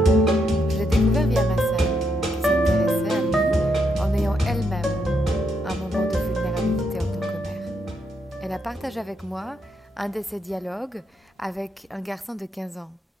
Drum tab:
HH |xxxxxxxx|xxxxxxxx|xxxxxxxx|xxxxxxxx|
SD |-r--r---|r-r---r-|-r--r---|r-r---r-|
T1 |--------|--------|--------|--------|
BD |o--oo--o|o--oo--o|o--oo--o|o--oo--o|

HH |xxxxxxxx|xxxxxxxx|xxxxxxx-|
SD |-r--r---|r-r---r-|-r--r---|
T1 |--------|--------|-------o|
BD |o--oo--o|o--oo--o|o--oo---|